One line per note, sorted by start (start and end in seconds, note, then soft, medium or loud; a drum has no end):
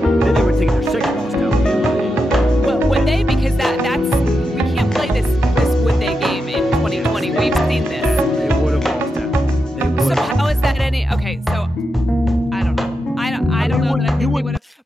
0.00 0.35 E3 medium
0.00 0.02 A#3 medium
0.00 0.30 A#3 medium
0.00 0.33 C#4 medium
0.00 0.03 D#4 medium
0.00 0.30 D#4 medium
0.00 0.03 E4 medium
0.00 0.30 E4 medium
0.00 0.04 G4 medium
0.00 0.35 G4 medium
0.00 0.31 G4 medium
0.00 0.35 B4 medium
0.00 0.37 C#5 medium
0.00 muted clean electric guitar stroke soft
0.05 0.19 D#2 medium
0.05 0.27 A#4 medium
0.21 0.34 C#2 medium
0.21 0.30 C#4 medium
0.21 cajon bass medium
0.21 cajon slap soft
0.21 shaker soft
0.28 0.35 A#4 medium
0.35 0.76 G#1 medium
0.35 2.94 C#3 medium
0.35 2.94 G#3 medium
0.35 0.46 G#3 medium
0.35 2.94 C#4 medium
0.35 1.30 D#4 medium
0.35 2.94 F#4 medium
0.35 1.36 B4 medium
0.35 cajon bass loud
0.35 shaker medium
0.52 shaker soft
0.68 muted clean electric guitar stroke soft
0.68 cajon bass medium
0.68 shaker soft
0.85 0.95 D#4 medium
0.85 muted fingered electric bass stroke soft
0.85 shaker soft
1.01 1.11 C#4 medium
1.01 finger snap medium
1.01 cajon slap loud
1.01 shaker medium
1.18 shaker soft
1.34 2.28 F#3 medium
1.34 2.28 A#3 soft
1.34 2.28 B3 medium
1.34 2.28 C#4 medium
1.34 1.65 E4 medium
1.34 1.64 C#5 medium
1.34 muted clean electric guitar stroke soft
1.34 muted fingered electric bass stroke soft
1.34 cajon slap soft
1.51 1.64 A#1 medium
1.51 1.61 C#4 medium
1.51 cajon bass medium
1.51 cajon slap soft
1.51 shaker medium
1.65 2.28 F#4 medium
1.65 2.33 D#5 loud
1.65 shaker medium
1.83 1.94 D#4 medium
1.83 cajon bass medium
1.83 shaker soft
1.98 muted clean electric guitar stroke soft
1.98 cajon slap soft
2.17 2.25 C#4 medium
2.17 cajon bass medium
2.17 shaker soft
2.31 2.58 A#1 medium
2.31 2.41 C#4 medium
2.31 2.62 D#4 medium
2.31 2.65 B4 medium
2.31 finger snap medium
2.31 cajon slap loud
2.31 shaker medium
2.49 shaker soft
2.63 2.95 E4 medium
2.63 2.97 C#5 medium
2.63 muted clean electric guitar stroke soft
2.63 shaker soft
2.81 2.95 F#1 medium
2.81 2.90 D#4 medium
2.81 shaker soft
2.96 3.24 G#1 loud
2.96 5.55 E3 medium
2.96 5.55 F#3 medium
2.96 3.06 C#4 medium
2.96 3.58 E4 medium
2.96 10.75 F#4 medium
2.96 3.63 C5 medium
2.96 shaker medium
3.13 shaker soft
3.28 3.55 G#1 medium
3.28 3.38 C4 medium
3.28 cajon bass medium
3.28 shaker soft
3.46 shaker soft
3.61 3.95 E4 medium
3.61 4.29 B4 medium
3.61 finger snap medium
3.61 cajon slap loud
3.61 shaker medium
3.79 3.88 B3 medium
3.79 shaker soft
3.94 4.88 F#3 medium
3.94 4.89 C4 medium
3.94 4.89 E4 medium
3.94 muted clean electric guitar stroke medium
3.94 muted fingered electric bass stroke soft
3.94 cajon slap soft
4.12 4.39 C2 medium
4.12 4.21 C#4 medium
4.12 cajon bass medium
4.12 cajon slap soft
4.12 shaker soft
4.26 5.21 B3 medium
4.26 5.20 G#4 medium
4.26 muted clean electric guitar stroke soft
4.26 cajon slap soft
4.26 shaker medium
4.44 shaker soft
4.60 4.75 E2 medium
4.60 4.70 C4 loud
4.77 4.91 G#2 loud
4.77 4.86 B3 medium
4.77 cajon bass medium
4.77 shaker soft
4.92 finger snap medium
4.92 cajon slap loud
4.92 shaker medium
5.10 5.22 G#1 medium
5.10 5.18 G#3 medium
5.10 shaker soft
5.24 5.52 B1 medium
5.24 muted clean electric guitar stroke soft
5.24 shaker soft
5.43 5.51 B3 medium
5.43 cajon bass medium
5.43 shaker soft
5.56 5.98 C#2 loud
5.56 8.14 C#3 medium
5.56 10.76 C#3 medium
5.56 7.19 B3 soft
5.56 10.75 B3 medium
5.56 5.67 C#4 medium
5.56 6.52 D#4 medium
5.56 6.57 B4 medium
5.56 cajon bass loud
5.56 shaker medium
5.74 shaker soft
5.89 muted clean electric guitar stroke soft
5.89 cajon bass medium
5.89 shaker soft
6.07 6.16 E4 medium
6.07 muted fingered electric bass stroke soft
6.07 shaker soft
6.22 6.33 C#4 medium
6.22 finger snap medium
6.22 cajon slap loud
6.22 shaker medium
6.40 shaker soft
6.54 7.35 E4 medium
6.54 7.40 C#5 loud
6.54 muted clean electric guitar stroke soft
6.54 muted fingered electric bass stroke soft
6.54 cajon slap soft
6.72 6.85 D#2 medium
6.72 6.81 C#4 medium
6.72 cajon bass medium
6.72 cajon slap soft
6.72 shaker soft
6.87 cajon slap soft
6.87 shaker medium
7.05 7.14 E4 medium
7.05 cajon bass medium
7.05 shaker soft
7.20 7.49 E3 medium
7.20 7.50 B3 soft
7.20 7.50 D#4 medium
7.20 muted clean electric guitar stroke soft
7.20 cajon slap soft
7.36 7.46 C#4 medium
7.36 7.99 F#4 medium
7.36 8.01 D#5 medium
7.36 cajon bass medium
7.36 shaker soft
7.52 7.80 D#2 medium
7.52 7.62 C#4 medium
7.52 finger snap medium
7.52 cajon slap loud
7.52 shaker medium
7.70 shaker soft
7.85 muted clean electric guitar stroke soft
7.85 shaker soft
8.02 8.16 B1 medium
8.02 8.12 E4 medium
8.02 8.18 F#4 medium
8.02 8.18 D#5 medium
8.02 shaker soft
8.17 8.62 E3 medium
8.17 8.63 B3 soft
8.17 8.28 C#4 medium
8.17 8.63 D#4 medium
8.17 10.10 E4 medium
8.17 10.09 C#5 medium
8.17 cajon slap medium
8.17 shaker medium
8.34 shaker soft
8.50 8.77 C#2 loud
8.50 8.61 E4 medium
8.50 cajon bass medium
8.50 shaker medium
8.67 shaker soft
8.82 finger snap medium
8.82 cajon slap loud
8.82 shaker medium
9.00 9.09 C#4 medium
9.00 shaker soft
9.14 9.45 E3 soft
9.14 9.45 B3 soft
9.14 9.45 D#4 medium
9.14 muted clean electric guitar stroke soft
9.14 cajon slap soft
9.14 shaker soft
9.18 muted fingered electric bass stroke soft
9.33 9.60 C#2 medium
9.33 9.43 C#4 medium
9.33 cajon bass medium
9.33 cajon slap soft
9.33 shaker soft
9.48 muted clean electric guitar stroke soft
9.48 cajon slap soft
9.48 shaker medium
9.66 shaker soft
9.80 9.97 E2 medium
9.80 9.91 B3 medium
9.80 cajon slap soft
9.80 shaker soft
9.98 10.13 C#3 medium
9.98 10.07 C#4 medium
9.98 cajon bass medium
9.98 shaker soft
10.14 finger snap medium
10.14 cajon slap loud
10.14 shaker medium
10.32 10.45 G#2 medium
10.32 10.40 B3 medium
10.32 shaker soft
10.46 10.74 B1 medium
10.46 muted clean electric guitar stroke soft
10.46 shaker soft
10.63 10.72 C#4 medium
10.63 cajon bass medium
10.63 cajon slap soft
10.63 shaker soft
10.79 11.20 C#2 medium
10.79 cajon bass medium
11.11 12.06 B2 medium
11.11 12.12 G#3 medium
11.11 cajon bass medium
11.33 muted fingered electric bass stroke soft
11.47 11.72 E2 medium
11.47 cajon slap medium
11.76 12.07 A#3 soft
11.76 13.36 D#4 soft
11.76 13.36 E4 medium
11.76 cajon slap soft
11.94 12.13 B1 medium
11.94 cajon bass medium
11.94 cajon slap soft
12.08 12.71 C#3 medium
12.08 12.70 A#3 medium
12.08 cajon slap soft
12.13 12.37 C#2 medium
12.27 cajon bass medium
12.42 cajon slap soft
12.61 12.73 C#2 medium
12.61 cajon bass medium
12.78 cajon slap loud
13.06 13.38 E3 medium
13.06 13.40 C#4 medium
13.06 cajon slap soft
13.38 13.71 D3 medium
13.38 13.84 G3 soft
13.38 13.71 B3 medium
13.38 13.85 D4 soft
13.38 13.85 F#4 soft
13.38 cajon slap soft
13.43 13.82 E2 medium
13.72 14.57 D3 medium
13.72 14.57 B3 medium
13.72 cajon bass medium
13.93 muted fingered electric bass stroke soft
14.08 14.33 D2 medium
14.08 cajon slap medium
14.39 cajon slap soft